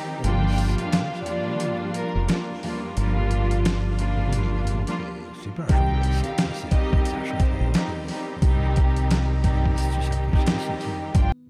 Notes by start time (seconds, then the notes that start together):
Already playing: D#3 G3 C4 D#4 G4
0.24 G1 F3 G3 A#3 D4 F4 G5, closed hi-hat
0.58 closed hi-hat
0.78 F5, closed hi-hat
0.93 snare, closed hi-hat
1.24 F3 G3 A#3 D4 F4 D5, closed hi-hat
1.60 closed hi-hat
1.94 A#4, closed hi-hat
2.15 F1
2.27 F3 G3 A#3 D4 F4, snare, closed hi-hat
2.63 F3 G3 A#3 D4 F4, snare, open hi-hat
2.97 G1 F3 G3 A#3 D4 F4, closed hi-hat
3.31 closed hi-hat
3.51 closed hi-hat
3.65 snare, closed hi-hat
3.98 F3 G3 A#3 D4 F4, closed hi-hat
4.33 closed hi-hat
4.67 closed hi-hat
4.87 F3 G3 A#3 D4 F4, snare, closed hi-hat
5.68 C2 D#3 G3 C4 D#4 G4, kick, closed hi-hat
5.73 G5
6.03 closed hi-hat
6.24 F5, closed hi-hat
6.38 snare, closed hi-hat
6.71 D#3 G3 C4 D#4 G4 D#5, kick, closed hi-hat
6.93 kick
7.05 closed hi-hat
7.40 C5, kick, closed hi-hat
7.61 A#1
7.74 D#3 G3 C4 D#4 G4, snare, closed hi-hat
8.08 D#3 G3 C4 D#4 G4, snare, open hi-hat
8.41 C2 D#3 G3 C4 D#4 G4, kick, closed hi-hat
8.76 kick, closed hi-hat
8.96 closed hi-hat
9.11 snare, closed hi-hat
9.43 D#3 G3 C4 D#4 G4, kick, closed hi-hat
9.66 kick
9.78 closed hi-hat
10.12 closed hi-hat
10.31 D#3 G3 C4 D#4 G4, kick
10.46 snare, closed hi-hat
10.81 open hi-hat
11.14 G1 F3 G3 A#3 D4 F4 G5, kick, closed hi-hat